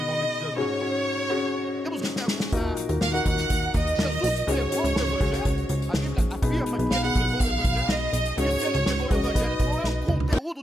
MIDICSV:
0, 0, Header, 1, 6, 480
1, 0, Start_track
1, 0, Tempo, 487805
1, 565, Time_signature, 4, 2, 24, 8
1, 10219, End_track
2, 0, Start_track
2, 0, Title_t, "Violin section"
2, 0, Program_c, 0, 48
2, 0, Note_on_c, 0, 75, 81
2, 564, Note_on_c, 0, 73, 78
2, 570, Note_off_c, 0, 75, 0
2, 1965, Note_off_c, 0, 73, 0
2, 2972, Note_on_c, 0, 77, 83
2, 3080, Note_off_c, 0, 77, 0
2, 3089, Note_on_c, 0, 78, 85
2, 3198, Note_off_c, 0, 78, 0
2, 3220, Note_on_c, 0, 78, 84
2, 3659, Note_off_c, 0, 78, 0
2, 3697, Note_on_c, 0, 75, 87
2, 4411, Note_off_c, 0, 75, 0
2, 4422, Note_on_c, 0, 73, 81
2, 5852, Note_off_c, 0, 73, 0
2, 6810, Note_on_c, 0, 77, 89
2, 6919, Note_off_c, 0, 77, 0
2, 6932, Note_on_c, 0, 78, 90
2, 7263, Note_off_c, 0, 78, 0
2, 7294, Note_on_c, 0, 77, 87
2, 7768, Note_off_c, 0, 77, 0
2, 7778, Note_on_c, 0, 75, 88
2, 8250, Note_off_c, 0, 75, 0
2, 8261, Note_on_c, 0, 73, 88
2, 8932, Note_off_c, 0, 73, 0
2, 8974, Note_on_c, 0, 75, 79
2, 9927, Note_off_c, 0, 75, 0
2, 10219, End_track
3, 0, Start_track
3, 0, Title_t, "Upright piano"
3, 0, Program_c, 1, 0
3, 0, Control_c, 1, 64, 127
3, 0, Note_on_c, 1, 47, 61
3, 0, Note_on_c, 1, 59, 61
3, 0, Note_on_c, 1, 63, 53
3, 0, Note_on_c, 1, 68, 74
3, 553, Note_on_c, 1, 61, 65
3, 558, Note_on_c, 1, 44, 58
3, 560, Note_on_c, 1, 66, 57
3, 564, Note_off_c, 1, 68, 0
3, 564, Note_on_c, 1, 68, 72
3, 578, Control_c, 1, 64, 0
3, 585, Note_off_c, 1, 59, 0
3, 586, Note_off_c, 1, 47, 0
3, 586, Note_off_c, 1, 63, 0
3, 743, Note_off_c, 1, 61, 0
3, 746, Note_off_c, 1, 66, 0
3, 748, Note_off_c, 1, 68, 0
3, 752, Control_c, 1, 64, 127
3, 795, Note_on_c, 1, 61, 58
3, 801, Note_on_c, 1, 66, 51
3, 804, Note_on_c, 1, 68, 59
3, 1167, Note_off_c, 1, 61, 0
3, 1170, Note_off_c, 1, 66, 0
3, 1172, Note_off_c, 1, 68, 0
3, 1242, Note_off_c, 1, 44, 0
3, 1277, Note_on_c, 1, 61, 78
3, 1280, Note_on_c, 1, 66, 67
3, 1284, Note_on_c, 1, 68, 75
3, 2015, Note_off_c, 1, 61, 0
3, 2016, Note_off_c, 1, 66, 0
3, 2018, Note_off_c, 1, 68, 0
3, 2482, Note_on_c, 1, 63, 71
3, 2485, Note_on_c, 1, 46, 65
3, 2487, Note_on_c, 1, 66, 69
3, 2489, Note_on_c, 1, 70, 83
3, 2498, Control_c, 1, 64, 0
3, 2665, Control_c, 1, 64, 127
3, 2759, Note_off_c, 1, 63, 0
3, 2761, Note_off_c, 1, 66, 0
3, 2762, Note_off_c, 1, 70, 0
3, 2840, Note_on_c, 1, 63, 55
3, 2842, Note_on_c, 1, 66, 53
3, 2848, Note_on_c, 1, 70, 60
3, 3025, Note_off_c, 1, 63, 0
3, 3026, Note_off_c, 1, 66, 0
3, 3030, Note_off_c, 1, 70, 0
3, 3076, Note_on_c, 1, 63, 58
3, 3080, Note_on_c, 1, 66, 57
3, 3085, Note_on_c, 1, 70, 72
3, 3165, Note_off_c, 1, 46, 0
3, 3814, Note_off_c, 1, 63, 0
3, 3816, Note_off_c, 1, 66, 0
3, 3818, Note_off_c, 1, 70, 0
3, 4398, Note_on_c, 1, 61, 60
3, 4403, Note_on_c, 1, 66, 53
3, 4404, Note_on_c, 1, 44, 54
3, 4407, Note_on_c, 1, 68, 70
3, 4416, Control_c, 1, 64, 0
3, 4585, Note_off_c, 1, 61, 0
3, 4587, Note_off_c, 1, 66, 0
3, 4589, Note_off_c, 1, 68, 0
3, 4603, Control_c, 1, 64, 127
3, 4639, Note_on_c, 1, 61, 52
3, 4644, Note_on_c, 1, 66, 48
3, 4649, Note_on_c, 1, 68, 61
3, 5008, Note_off_c, 1, 61, 0
3, 5011, Note_off_c, 1, 66, 0
3, 5013, Note_off_c, 1, 68, 0
3, 5084, Note_off_c, 1, 44, 0
3, 5120, Note_on_c, 1, 61, 73
3, 5123, Note_on_c, 1, 66, 64
3, 5129, Note_on_c, 1, 68, 85
3, 5856, Note_off_c, 1, 61, 0
3, 5857, Note_off_c, 1, 66, 0
3, 5860, Note_off_c, 1, 68, 0
3, 6318, Note_on_c, 1, 59, 74
3, 6321, Note_on_c, 1, 47, 62
3, 6324, Note_on_c, 1, 63, 72
3, 6326, Note_on_c, 1, 68, 78
3, 6338, Control_c, 1, 64, 0
3, 6506, Control_c, 1, 64, 127
3, 6596, Note_off_c, 1, 59, 0
3, 6599, Note_off_c, 1, 63, 0
3, 6600, Note_off_c, 1, 68, 0
3, 6676, Note_on_c, 1, 59, 63
3, 6681, Note_on_c, 1, 63, 54
3, 6685, Note_on_c, 1, 68, 54
3, 6863, Note_off_c, 1, 59, 0
3, 6865, Note_off_c, 1, 63, 0
3, 6868, Note_off_c, 1, 68, 0
3, 6916, Note_on_c, 1, 59, 65
3, 6920, Note_on_c, 1, 63, 54
3, 6924, Note_on_c, 1, 68, 73
3, 7003, Note_off_c, 1, 47, 0
3, 7653, Note_off_c, 1, 59, 0
3, 7656, Note_off_c, 1, 63, 0
3, 7657, Note_off_c, 1, 68, 0
3, 8237, Note_on_c, 1, 61, 62
3, 8241, Note_on_c, 1, 44, 54
3, 8243, Note_on_c, 1, 66, 58
3, 8247, Note_on_c, 1, 68, 69
3, 8255, Control_c, 1, 64, 0
3, 8423, Note_off_c, 1, 61, 0
3, 8426, Note_off_c, 1, 66, 0
3, 8428, Note_off_c, 1, 68, 0
3, 8441, Control_c, 1, 64, 127
3, 8476, Note_on_c, 1, 61, 53
3, 8480, Note_on_c, 1, 66, 50
3, 8485, Note_on_c, 1, 68, 59
3, 8846, Note_off_c, 1, 61, 0
3, 8848, Note_off_c, 1, 66, 0
3, 8850, Note_off_c, 1, 68, 0
3, 8922, Note_off_c, 1, 44, 0
3, 8949, Note_on_c, 1, 61, 54
3, 8954, Note_on_c, 1, 66, 58
3, 8960, Note_on_c, 1, 68, 66
3, 9182, Note_off_c, 1, 66, 0
3, 9191, Note_on_c, 1, 63, 63
3, 9196, Note_off_c, 1, 61, 0
3, 9197, Note_on_c, 1, 66, 53
3, 9199, Note_on_c, 1, 71, 73
3, 9201, Note_off_c, 1, 68, 0
3, 9214, Control_c, 1, 64, 0
3, 9381, Control_c, 1, 64, 127
3, 9964, Note_off_c, 1, 63, 0
3, 9967, Note_off_c, 1, 66, 0
3, 9968, Note_off_c, 1, 71, 0
3, 10157, Note_on_c, 1, 63, 81
3, 10160, Note_on_c, 1, 66, 77
3, 10161, Note_on_c, 1, 46, 70
3, 10166, Note_on_c, 1, 70, 93
3, 10176, Control_c, 1, 64, 0
3, 10219, Note_off_c, 1, 46, 0
3, 10219, Note_off_c, 1, 63, 0
3, 10219, Note_off_c, 1, 66, 0
3, 10219, Note_off_c, 1, 70, 0
3, 10219, End_track
4, 0, Start_track
4, 0, Title_t, "String section"
4, 0, Program_c, 2, 48
4, 10164, Note_on_c, 2, 58, 65
4, 10166, Note_on_c, 2, 63, 73
4, 10167, Note_on_c, 2, 54, 66
4, 10219, Note_off_c, 2, 54, 0
4, 10219, Note_off_c, 2, 58, 0
4, 10219, Note_off_c, 2, 63, 0
4, 10219, End_track
5, 0, Start_track
5, 0, Title_t, "Analog synth bass"
5, 0, Program_c, 3, 38
5, 2484, Note_on_c, 3, 39, 100
5, 2681, Note_off_c, 3, 39, 0
5, 2844, Note_on_c, 3, 39, 88
5, 2942, Note_off_c, 3, 39, 0
5, 2963, Note_on_c, 3, 39, 87
5, 3160, Note_off_c, 3, 39, 0
5, 3202, Note_on_c, 3, 39, 98
5, 3400, Note_off_c, 3, 39, 0
5, 3446, Note_on_c, 3, 39, 74
5, 3642, Note_off_c, 3, 39, 0
5, 3682, Note_on_c, 3, 39, 96
5, 3880, Note_off_c, 3, 39, 0
5, 3921, Note_on_c, 3, 39, 96
5, 4119, Note_off_c, 3, 39, 0
5, 4165, Note_on_c, 3, 35, 82
5, 4361, Note_off_c, 3, 35, 0
5, 4401, Note_on_c, 3, 37, 110
5, 4599, Note_off_c, 3, 37, 0
5, 4761, Note_on_c, 3, 37, 94
5, 4861, Note_off_c, 3, 37, 0
5, 4879, Note_on_c, 3, 37, 83
5, 5078, Note_off_c, 3, 37, 0
5, 5122, Note_on_c, 3, 37, 86
5, 5320, Note_off_c, 3, 37, 0
5, 5364, Note_on_c, 3, 37, 97
5, 5560, Note_off_c, 3, 37, 0
5, 5603, Note_on_c, 3, 37, 89
5, 5800, Note_off_c, 3, 37, 0
5, 5841, Note_on_c, 3, 37, 91
5, 6039, Note_off_c, 3, 37, 0
5, 6082, Note_on_c, 3, 34, 67
5, 6279, Note_off_c, 3, 34, 0
5, 6322, Note_on_c, 3, 35, 108
5, 6519, Note_off_c, 3, 35, 0
5, 6676, Note_on_c, 3, 35, 90
5, 6777, Note_off_c, 3, 35, 0
5, 6795, Note_on_c, 3, 35, 76
5, 6995, Note_off_c, 3, 35, 0
5, 7041, Note_on_c, 3, 35, 90
5, 7238, Note_off_c, 3, 35, 0
5, 7284, Note_on_c, 3, 35, 87
5, 7480, Note_off_c, 3, 35, 0
5, 7523, Note_on_c, 3, 35, 89
5, 7720, Note_off_c, 3, 35, 0
5, 7760, Note_on_c, 3, 35, 96
5, 7958, Note_off_c, 3, 35, 0
5, 7997, Note_on_c, 3, 35, 81
5, 8196, Note_off_c, 3, 35, 0
5, 8241, Note_on_c, 3, 37, 96
5, 8438, Note_off_c, 3, 37, 0
5, 8606, Note_on_c, 3, 37, 84
5, 8703, Note_off_c, 3, 37, 0
5, 8725, Note_on_c, 3, 37, 76
5, 8921, Note_off_c, 3, 37, 0
5, 8963, Note_on_c, 3, 37, 95
5, 9159, Note_off_c, 3, 37, 0
5, 9204, Note_on_c, 3, 35, 85
5, 9400, Note_off_c, 3, 35, 0
5, 9443, Note_on_c, 3, 35, 87
5, 9639, Note_off_c, 3, 35, 0
5, 9683, Note_on_c, 3, 35, 91
5, 9879, Note_off_c, 3, 35, 0
5, 9920, Note_on_c, 3, 37, 73
5, 10117, Note_off_c, 3, 37, 0
5, 10161, Note_on_c, 3, 39, 112
5, 10219, Note_off_c, 3, 39, 0
5, 10219, End_track
6, 0, Start_track
6, 0, Title_t, "Drums"
6, 2003, Note_on_c, 9, 38, 52
6, 2101, Note_off_c, 9, 38, 0
6, 2125, Note_on_c, 9, 38, 49
6, 2224, Note_off_c, 9, 38, 0
6, 2243, Note_on_c, 9, 38, 72
6, 2342, Note_off_c, 9, 38, 0
6, 2363, Note_on_c, 9, 38, 74
6, 2461, Note_off_c, 9, 38, 0
6, 2484, Note_on_c, 9, 42, 71
6, 2485, Note_on_c, 9, 36, 92
6, 2582, Note_off_c, 9, 42, 0
6, 2583, Note_off_c, 9, 36, 0
6, 2722, Note_on_c, 9, 42, 67
6, 2820, Note_off_c, 9, 42, 0
6, 2845, Note_on_c, 9, 42, 45
6, 2943, Note_off_c, 9, 42, 0
6, 2961, Note_on_c, 9, 38, 80
6, 3060, Note_off_c, 9, 38, 0
6, 3088, Note_on_c, 9, 42, 30
6, 3186, Note_off_c, 9, 42, 0
6, 3204, Note_on_c, 9, 36, 69
6, 3205, Note_on_c, 9, 42, 59
6, 3302, Note_off_c, 9, 36, 0
6, 3304, Note_off_c, 9, 42, 0
6, 3324, Note_on_c, 9, 38, 22
6, 3325, Note_on_c, 9, 42, 42
6, 3423, Note_off_c, 9, 38, 0
6, 3423, Note_off_c, 9, 42, 0
6, 3444, Note_on_c, 9, 42, 72
6, 3446, Note_on_c, 9, 36, 72
6, 3543, Note_off_c, 9, 42, 0
6, 3544, Note_off_c, 9, 36, 0
6, 3561, Note_on_c, 9, 42, 28
6, 3660, Note_off_c, 9, 42, 0
6, 3679, Note_on_c, 9, 42, 61
6, 3684, Note_on_c, 9, 36, 70
6, 3778, Note_off_c, 9, 42, 0
6, 3782, Note_off_c, 9, 36, 0
6, 3808, Note_on_c, 9, 42, 41
6, 3906, Note_off_c, 9, 42, 0
6, 3926, Note_on_c, 9, 38, 110
6, 4024, Note_off_c, 9, 38, 0
6, 4042, Note_on_c, 9, 42, 26
6, 4140, Note_off_c, 9, 42, 0
6, 4171, Note_on_c, 9, 42, 68
6, 4269, Note_off_c, 9, 42, 0
6, 4291, Note_on_c, 9, 42, 43
6, 4389, Note_off_c, 9, 42, 0
6, 4409, Note_on_c, 9, 42, 76
6, 4508, Note_off_c, 9, 42, 0
6, 4524, Note_on_c, 9, 42, 25
6, 4623, Note_off_c, 9, 42, 0
6, 4643, Note_on_c, 9, 42, 73
6, 4741, Note_off_c, 9, 42, 0
6, 4769, Note_on_c, 9, 42, 45
6, 4868, Note_off_c, 9, 42, 0
6, 4883, Note_on_c, 9, 38, 80
6, 4982, Note_off_c, 9, 38, 0
6, 5006, Note_on_c, 9, 42, 27
6, 5105, Note_off_c, 9, 42, 0
6, 5123, Note_on_c, 9, 36, 83
6, 5124, Note_on_c, 9, 42, 58
6, 5221, Note_off_c, 9, 36, 0
6, 5222, Note_off_c, 9, 42, 0
6, 5248, Note_on_c, 9, 38, 23
6, 5249, Note_on_c, 9, 42, 38
6, 5347, Note_off_c, 9, 38, 0
6, 5347, Note_off_c, 9, 42, 0
6, 5365, Note_on_c, 9, 36, 73
6, 5365, Note_on_c, 9, 42, 66
6, 5463, Note_off_c, 9, 36, 0
6, 5463, Note_off_c, 9, 42, 0
6, 5487, Note_on_c, 9, 42, 30
6, 5586, Note_off_c, 9, 42, 0
6, 5601, Note_on_c, 9, 42, 55
6, 5699, Note_off_c, 9, 42, 0
6, 5728, Note_on_c, 9, 42, 37
6, 5827, Note_off_c, 9, 42, 0
6, 5842, Note_on_c, 9, 38, 98
6, 5940, Note_off_c, 9, 38, 0
6, 5961, Note_on_c, 9, 42, 30
6, 6060, Note_off_c, 9, 42, 0
6, 6079, Note_on_c, 9, 36, 79
6, 6083, Note_on_c, 9, 42, 59
6, 6178, Note_off_c, 9, 36, 0
6, 6181, Note_off_c, 9, 42, 0
6, 6204, Note_on_c, 9, 42, 44
6, 6302, Note_off_c, 9, 42, 0
6, 6321, Note_on_c, 9, 42, 75
6, 6322, Note_on_c, 9, 36, 99
6, 6420, Note_off_c, 9, 36, 0
6, 6420, Note_off_c, 9, 42, 0
6, 6434, Note_on_c, 9, 42, 28
6, 6532, Note_off_c, 9, 42, 0
6, 6555, Note_on_c, 9, 42, 68
6, 6653, Note_off_c, 9, 42, 0
6, 6684, Note_on_c, 9, 42, 43
6, 6783, Note_off_c, 9, 42, 0
6, 6799, Note_on_c, 9, 38, 81
6, 6897, Note_off_c, 9, 38, 0
6, 7041, Note_on_c, 9, 36, 77
6, 7041, Note_on_c, 9, 42, 60
6, 7139, Note_off_c, 9, 36, 0
6, 7139, Note_off_c, 9, 42, 0
6, 7170, Note_on_c, 9, 42, 43
6, 7268, Note_off_c, 9, 42, 0
6, 7283, Note_on_c, 9, 36, 76
6, 7287, Note_on_c, 9, 42, 73
6, 7382, Note_off_c, 9, 36, 0
6, 7386, Note_off_c, 9, 42, 0
6, 7521, Note_on_c, 9, 42, 60
6, 7522, Note_on_c, 9, 36, 80
6, 7620, Note_off_c, 9, 42, 0
6, 7621, Note_off_c, 9, 36, 0
6, 7645, Note_on_c, 9, 42, 41
6, 7743, Note_off_c, 9, 42, 0
6, 7762, Note_on_c, 9, 38, 107
6, 7860, Note_off_c, 9, 38, 0
6, 8002, Note_on_c, 9, 42, 62
6, 8101, Note_off_c, 9, 42, 0
6, 8121, Note_on_c, 9, 42, 43
6, 8220, Note_off_c, 9, 42, 0
6, 8244, Note_on_c, 9, 42, 68
6, 8342, Note_off_c, 9, 42, 0
6, 8357, Note_on_c, 9, 42, 28
6, 8455, Note_off_c, 9, 42, 0
6, 8476, Note_on_c, 9, 42, 71
6, 8574, Note_off_c, 9, 42, 0
6, 8606, Note_on_c, 9, 42, 46
6, 8705, Note_off_c, 9, 42, 0
6, 8721, Note_on_c, 9, 38, 85
6, 8819, Note_off_c, 9, 38, 0
6, 8845, Note_on_c, 9, 42, 30
6, 8943, Note_off_c, 9, 42, 0
6, 8961, Note_on_c, 9, 36, 82
6, 8962, Note_on_c, 9, 42, 60
6, 9060, Note_off_c, 9, 36, 0
6, 9061, Note_off_c, 9, 42, 0
6, 9087, Note_on_c, 9, 38, 23
6, 9087, Note_on_c, 9, 42, 38
6, 9185, Note_off_c, 9, 38, 0
6, 9186, Note_off_c, 9, 42, 0
6, 9204, Note_on_c, 9, 36, 72
6, 9208, Note_on_c, 9, 42, 76
6, 9303, Note_off_c, 9, 36, 0
6, 9306, Note_off_c, 9, 42, 0
6, 9441, Note_on_c, 9, 42, 54
6, 9442, Note_on_c, 9, 36, 70
6, 9540, Note_off_c, 9, 42, 0
6, 9541, Note_off_c, 9, 36, 0
6, 9566, Note_on_c, 9, 42, 39
6, 9665, Note_off_c, 9, 42, 0
6, 9684, Note_on_c, 9, 38, 48
6, 9782, Note_off_c, 9, 38, 0
6, 9923, Note_on_c, 9, 45, 74
6, 10021, Note_off_c, 9, 45, 0
6, 10040, Note_on_c, 9, 43, 69
6, 10138, Note_off_c, 9, 43, 0
6, 10160, Note_on_c, 9, 49, 102
6, 10161, Note_on_c, 9, 36, 106
6, 10219, Note_off_c, 9, 36, 0
6, 10219, Note_off_c, 9, 49, 0
6, 10219, End_track
0, 0, End_of_file